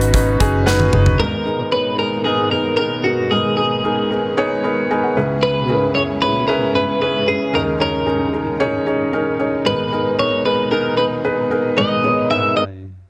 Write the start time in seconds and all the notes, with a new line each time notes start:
Already playing: G#1 B2 C#3 F#3 B3 C#4 D#4 F#4 B4
0.01 closed hi-hat
0.14 C#4 D#4 F#4 B4, kick, closed hi-hat
0.40 F#1 C#4 D#4 F#4 G#4, kick, closed hi-hat
0.66 C#4 D#4 F#4 B4 F#5, snare
0.80 high tom
0.92 F#1 C#4 D#4 F#4 G#4, mid tom
1.06 floor tom
1.19 G#1 G#2 B2 G#3 A#3 B3 D#4 G#4 A#4
1.45 B3 D#4 G#4 A#4
1.72 B3 D#4 G#4 B4 C#5
1.98 B3 D#4 G#4 A#4
2.24 B3 D#4 G#4 A#4
2.51 B3 D#4 G#4 A#4
2.77 B3 D#4 G#4 A#4
3.04 B3 D#4 F#4 G#4 A#4
3.31 G#1 G#2 B3 C#4 D#4 G#4 A#4
3.57 B3 D#4 G#4 A#4
3.84 B3 D#4 G#4 A#4
4.11 B3 D#4 G#4 A#4
4.37 B3 D#4 G#4 C#5
4.64 B3 D#4 G#4 A#4 B5
4.91 B3 D#4 G#4 A#4 G#5
5.03 F#5
5.17 C#2 C#3 B3 C#4 E4 G#4 B4
5.43 B4
5.69 C#4 E4 G#4 A#4
5.95 C#4 E4 G#4 C#5
6.22 C#4 E4 G#4 B4 C#5
6.48 C#4 E4 G#4 A#4 B4
6.75 C#4 E4 G#4 B4
7.01 C#4 E4 G#4 B4
7.27 C#4 E4 G#4 B4
7.53 D#2 A#2 D#3 C#4 D#4 G#4 A#4
7.80 C#4 D#4 G#4 A#4 C#5
8.06 C#4 D#4 G#4 A#4
8.33 C#4 D#4 G#4 A#4
8.60 C#4 D#4 G#4 C#5
8.86 C#4 D#4 G#4 C#5
9.13 C#4 D#4 G#4 A#4
9.39 C#4 D#4 G#4 C#5
9.65 G#1 G#2 B2 B3 D#4 G#4 A#4 B4
9.92 B3 D#4 G#4 A#4
10.18 B3 D#4 G#4 A#4 C#5
10.45 B3 D#4 G#4 A#4 B4
10.71 B3 D#4 G#4 A#4
10.97 B3 D#4 G#4 A#4 B4
11.24 B3 D#4 G#4 B4
11.50 B3 D#4 G#4 A#4
11.77 G#1 G#2 B3 D#4 G#4 A#4 D#5
12.03 B3 D#4 G#4 C#5
12.30 B3 D#4 G#4 A#4 E5
12.57 B3 D#4 G#4 A#4 D#5